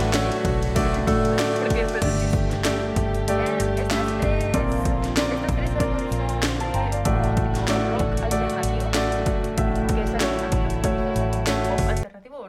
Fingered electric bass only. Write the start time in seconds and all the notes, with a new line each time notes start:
0.00 A1
0.45 B1
1.07 A2
2.02 G1
2.96 G1
3.60 G1
4.22 G1
4.54 A#1
5.49 A#1
6.11 A#1
6.74 G1
7.06 A1
8.00 A1
8.63 A1
9.26 G1
9.58 A1
10.52 A1
11.16 A1
11.79 F#1